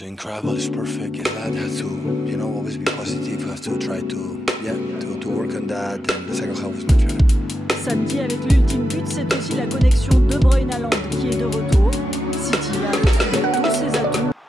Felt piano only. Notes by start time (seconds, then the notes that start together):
0.43 D3 A3 B3 C#4 F#4
1.43 D3 A3 B3 C#4 F#4
2.04 D3 A3 B3 C#4 F#4
3.06 D3 A3 B3 C#4 F#4
3.65 C#3 G3 A3 B3
3.69 F#4
4.66 C#3 G3 A3 B3
4.70 F#4
5.26 C#3 G3 A3 B3
5.30 F#4
6.27 C#3 G3 A3 B3 F#4
6.87 D3 G3 A3 B3 E4
7.88 D3 G3 A3 B3
7.92 E4
8.48 D3 G3 A3 B3
8.52 E4
9.50 D3 G3 A3 B3 E4
10.09 D3 F#3 A3 C#4
10.13 F#4
11.10 D3 F#3 A3 C#4
11.14 F#4
11.70 D3 F#3 A3 C#4 F#4
12.71 D3 F#3 A3 C#4
12.75 F#4
13.32 D3 A3 B3 F#4 C#5